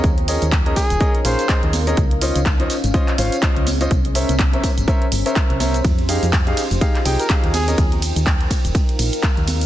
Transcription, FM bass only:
X:1
M:4/4
L:1/16
Q:"Swing 16ths" 1/4=124
K:Ebmix
V:1 name="FM bass" clef=bass
E,,3 E,,3 z E,,, z2 B,,, z2 E,,3 | D,,3 D,,3 z A,,, z2 A,,, z2 D,,3 | C,,3 C,,3 z G,,, z2 G,,, z2 C,,3 | F,,3 F,,3 z F,,, z2 C,, z2 E,,3 |
E,,3 E,,3 z E,,, z2 B,,, z2 E,,3 |]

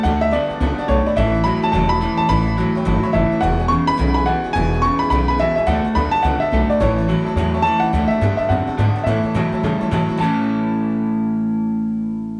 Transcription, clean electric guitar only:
X:1
M:4/4
L:1/8
Q:"Swing" 1/4=213
K:A
V:1 name="Clean electric guitar" clef=bass
[D,A,]2 [D,B,]2 [D,B,]2 [D,A,]2 | [A,,E,]2 [A,,F,]2 [A,,F,]2 [A,,E,]2 | [A,,E,]2 [A,,F,]2 [A,,F,]2 [A,,E,]2 | [E,,B,,]2 [E,,C,]2 [E,,C,]2 [E,,B,,]2 |
[E,,B,,]2 [E,,C,]2 [E,,C,]2 [E,,B,,]2 | [D,A,]2 [D,B,]2 [D,B,]2 [D,A,]2 | [A,,E,]2 [A,,F,]2 [A,,F,]2 [A,,E,]2 | [D,A,]2 [D,B,]2 [D,=C]2 [D,B,]2 |
[A,,E,]2 [A,,F,]2 [A,,=G,]2 [A,,F,]2 | [A,,E,A,CE]8- | [A,,E,A,CE]8 |]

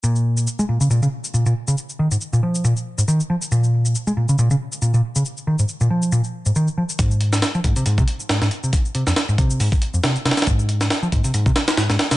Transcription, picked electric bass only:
X:1
M:4/4
L:1/16
Q:"Swing 16ths" 1/4=138
K:Abmix
V:1 name="Picked electric bass" clef=bass
B,,4 z A, B,, D, B,, D, z2 B,, B,, z D, | z2 E, A,, z B,, F,2 B,, z2 A,, E, z F, z | B,,4 z A, B,, D, B,, D, z2 B,, B,, z D, | z2 E, A,, z B,, F,2 B,, z2 A,, E, z F, z |
A,,4 z F, A,, C, A,, C, z2 A,, A,, z C, | z2 C, F,, z A,, C,2 A,, z2 F,, C, z C, z | A,,4 z F, A,, C, A,, C, z2 A,, A,, z C, |]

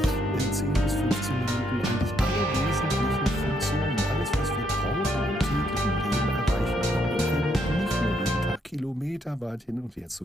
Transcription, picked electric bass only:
X:1
M:6/8
L:1/8
Q:3/8=56
K:Gm
V:1 name="Picked electric bass" clef=bass
G,,,6 | G,,, G,,, C,, D,, G,,, G,,, | G,,, G,,, C,, D,, G,,, C,, | B,,, B,,, E,, F,,, B,,, B,,, |]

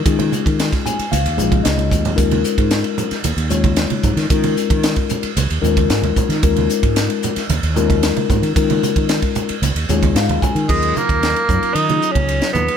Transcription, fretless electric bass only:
X:1
M:4/4
L:1/16
Q:1/4=113
K:Ebm
V:1 name="Fretless electric bass" clef=bass
E,2 z E,2 z3 D,, E,, B,,,2 D,,2 E,,2 | E,,2 z A,,2 z3 E,, E,,4 z A,, E, | E,2 z E,2 z3 D,, E,, E,,2 A,, E,, z E, | E,,2 z A,,2 z3 E,, E,,4 z A,, E, |
E,2 z E,2 z3 D,, E,, E,,2 A,, E,, z E, | E,,2 z E,,2 z G,, z E,2 z D,,2 z E,, z |]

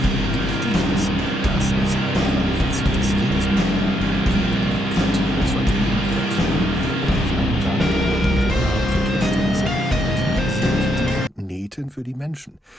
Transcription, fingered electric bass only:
X:1
M:4/4
L:1/8
Q:"Swing" 1/4=85
K:Cm
V:1 name="Fingered electric bass" clef=bass
G,,,2 E,,,2 C,,,2 C,,,2 | C,,, C,,, F,,, G,,, B,,,2 G,,,2 | G,,,2 E,,,2 C,,,2 C,,,2 | C,,,2 E,,,2 F,,,2 C,,,2 |]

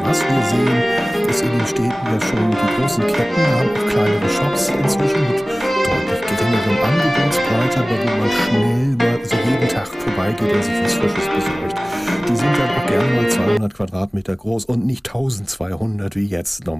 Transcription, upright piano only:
X:1
M:4/4
L:1/8
Q:1/4=194
K:Bbmix
V:1 name="Upright piano"
[E,E] [G,G]2 [Ee]2 [G,G] [Ee] [B,B]- | [B,B] [E,E]2 [G,G]2 [Ee]2 [F,F] | [D,D] [F,F]2 [Dd]2 [F,F] [Dd] [A,A]- | [A,A] [D,D]2 [F,F]2 [Dd]2 [G,G] |
[E,E] [G,G]2 [Ee]2 [G,G] [Ee] [Cc]- | [Cc] [F,F]2 [=A,=A]2 [Ff]2 [F,F] | [D,D] [F,F]2 [Dd]2 [F,F] [Dd] [A,A] | z2 [B,DF] z [CEF] [CEF] [CE] z |
[D,D] [F,F]2 [Dd]2 [F,F] [Dd] [B,B]- | [B,B] [E,E]2 [G,G]2 [Ee]2 [F,F] | [D,D] [F,F]2 [Dd]2 [F,F] [Dd] [A,A] |]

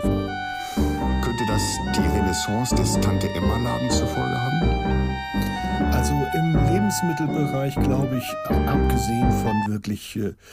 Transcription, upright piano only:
X:1
M:4/4
L:1/16
Q:1/4=124
K:Gm
V:1 name="Upright piano" clef=bass
[G,,,G,,D,G,B,G]2 z4 [D,,D,G,B,G]2 [C,,C,E,G,CG]2 z2 [G,,,G,,E,G,CG]2 z/2 =B,,,/2 C,,/2 ^C,,/2 | [D,,D,^F,A,^F]2 z4 [A,,,A,,D,F,A,F]2 [G,,,G,,D,G,B,G]2 z2 [D,,D,G,B,G]2 z2 | [E,,E,G,B,G]2 z4 [B,,,B,,E,G,B,G]2 [C,,C,E,G,CG]2 z2 [G,,,G,,E,G,CG]2 z/2 =B,,,/2 C,,/2 ^C,,/2 | [D,,D,^F,A,^F]2 z4 [A,,,A,,D,F,A,F]2 z4 [D,,D,F,A,F]2 z2 |
[G,,,G,,D,G,B,G]2 z4 [D,,D,G,B,G]2 [C,,C,E,G,CG]2 z2 [G,,,G,,E,G,CG]2 z2 |]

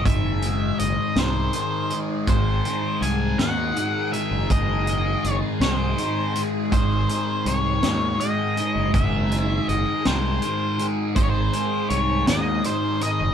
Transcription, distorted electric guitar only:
X:1
M:6/8
L:1/8
Q:3/8=54
K:G#
V:1 name="Distorted electric guitar" clef=bass
[G,,D,G,] [D,G,]2 [G,,D,G,] [G,,D,G,] [D,G,] | [G,,D,G,] [D,G,]2 [G,,D,G,] [G,,D,G,] [D,G,] | [G,,D,G,] [D,G,]2 [G,,D,G,] [G,,D,G,] [D,G,] | [G,,D,G,] [D,G,]2 [G,,D,G,] [G,,D,G,] [D,G,] |
[G,,D,G,] [D,G,]2 [G,,D,G,] [G,,D,G,] [D,G,] | [G,,D,G,] [D,G,]2 [G,,D,G,] [G,,D,G,] [D,G,] |]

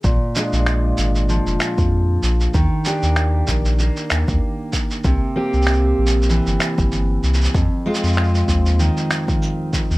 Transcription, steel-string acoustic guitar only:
X:1
M:4/4
L:1/8
Q:"Swing 16ths" 1/4=96
K:Bbmix
V:1 name="Steel-string acoustic guitar"
B,, [A,DF]3 F,4 | E, [B,DG]3 B,4 | C, [B,CG]3 =E,4 | F,, [A,CF]3 E,4 |]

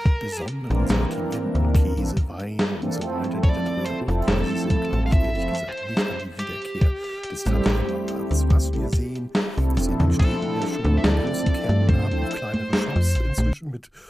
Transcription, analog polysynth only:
X:1
M:4/4
L:1/16
Q:"Swing 16ths" 1/4=71
K:Dm
V:1 name="Analog polysynth"
z3 [E,B,CDB]6 [E,B,CDA] z3 [E,B,CDA] [F,A,CEA]2- | [F,A,CEA]3 [F,A,CEA]6 [F,A,CEA] z6 | z3 [G,A,CEc]6 [G,A,CEA] z3 [G,A,CEA] [F,CDEA]2 | [F,CDEA]3 [F,CDEA]6 [F,CDEA] z6 |]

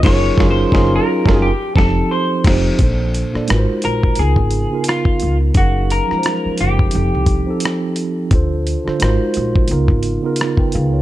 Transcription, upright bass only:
X:1
M:4/4
L:1/16
Q:"Swing 16ths" 1/4=87
K:Fmix
V:1 name="Upright bass" clef=bass
_G,,,2 G,,,2 G,,,2 z G,,,2 z F,,,2 z2 F,,,2 | B,,,3 z _A,,, z B,,,2 _D,, A,,,2 z3 D,,2 | _G,,,3 z3 G,,,2 F,,, C,,2 z4 z | D,,3 z _A,,, z B,,,2 _D,, A,,,2 z3 D,,2 |]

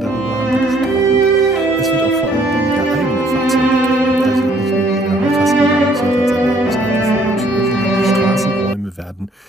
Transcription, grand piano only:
X:1
M:3/4
L:1/8
Q:1/4=83
K:C
V:1 name="Grand piano"
(3C,, c E (3G,, C c (3B c E | (3E,, c G (3E, C c (3B c G | (3G,, d G (3D, B, d (3c d G | (3B,,, d G (3B,, G, d (3c d G |]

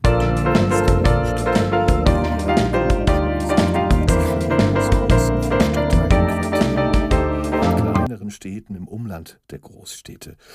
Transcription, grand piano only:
X:1
M:4/4
L:1/16
Q:"Swing" 1/4=119
K:Bb
V:1 name="Grand piano"
[FABd]2 z [FABc] z [FABc]2 z [FABd]2 z [FABc] z [FABf]2 z | [EFGd]2 z [EFGf] z [EFGc]2 z [EFGd]2 z [EFGd] z [EFGf]2 z | [D=EBc]2 z [DEBc] z [DEBc]2 z [DEBc]2 z [DEBc] z [DEBd]2 z | [EGAd]2 z [EGAd] z [EGAd]2 z [EGAc]2 z [EGAc] [cf]2 [gc']2 |]
V:2 name="Grand piano" clef=bass
B,,6 z8 z2 | E,6 z8 z2 | =E,6 z8 z2 | z16 |]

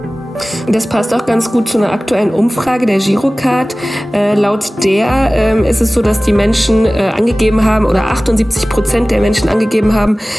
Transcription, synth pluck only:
X:1
M:4/4
L:1/16
Q:"Swing 16ths" 1/4=95
K:Am
V:1 name="Synth pluck"
[E,B,G]3 [E,B,G] z2 [E,B,G] z [E,B,G]3 [E,B,G] z2 [E,B,G] z | [D,CF]3 [D,CF] z2 [D,CF] z [D,CF]3 [D,CF] z2 [D,CF] z | [C,A,G]3 [C,A,G] z2 [C,A,G] z [C,A,G]3 [C,A,G] z2 [C,A,G] z | [C,A,G]3 [C,A,G] z2 [C,A,G] z [C,A,G]3 [C,A,G] z2 [C,A,G] z |]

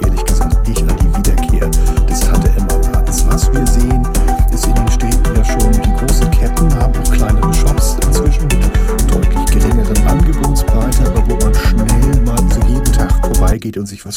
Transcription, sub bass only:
X:1
M:4/4
L:1/8
Q:"Swing 16ths" 1/4=124
K:Edor
V:1 name="Sub bass" clef=bass
z E,,, z E,,, z E,,, z E,,, | z E,,, z E,,, z E,,, z E,,, | z E,,, z E,,, z E,,, z E,,, | z E,,, z E,,, z E,,, z E,,, |
z F,,, z F,,, z F,,, z F,,, | z F,,, z F,,, z F,,, z F,,, | z F,,, z F,,, z F,,, z F,,, |]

